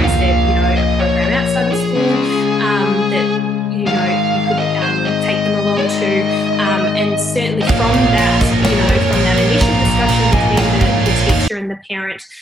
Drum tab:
CC |--------|--------|--------|--------|
SD |--------|--------|--------|--------|
BD |--------|--------|--------|--------|

CC |xxxxxxxx|xxxxxxxx|
SD |----o---|----o---|
BD |o--o-o--|o--o-o-o|